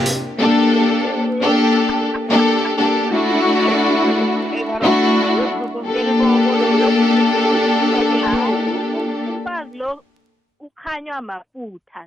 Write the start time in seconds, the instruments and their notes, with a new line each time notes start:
0.06 closed hi-hat
0.39 string section A#3 D4 G4 A4
1.42 string section A#3 D4 G4 A4
2.30 string section A#3 D4 G4 A4
2.77 string section A#3 D4 G4 A4
3.10 string section A3 D4 E4 F#4
4.82 string section A3 D4 E4 F#4
5.84 string section A#3 D4 G4 A4